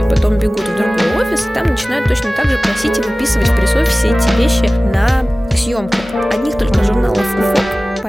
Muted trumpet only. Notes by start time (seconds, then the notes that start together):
0.60 G#4
1.42 A4
1.83 B4
2.25 C#5
3.00 B4
3.07 A#4
7.18 G4
7.58 G4
7.99 A4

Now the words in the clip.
и потом бегут в другой офис, и там начинают точно так же просить и выписывать в пресс все эти вещи на съемку. Одних только журналов Vogue по